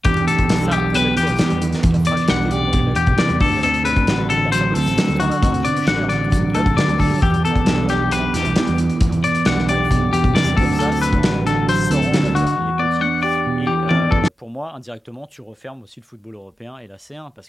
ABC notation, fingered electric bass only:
X:1
M:4/4
L:1/16
Q:1/4=134
K:Em
V:1 name="Fingered electric bass" clef=bass
E,,2 z2 B,,,6 E,, B,,, E, E,,2 z | E,,2 z2 B,,,6 E,, B,,, E, E,, D,,2- | D,,4 A,,,6 D,, A,,, D, D,,2 z | D,,2 z2 A,,,6 D,, A,,, D, D,,2 z |
E,,2 z2 B,,,6 E,, B,,, E, E,,2 z | E,,2 z2 B,,,6 E,, B,,, E, E,, D,,2- | D,,4 A,,,6 D,, A,,, D, D,,2 z | z16 |]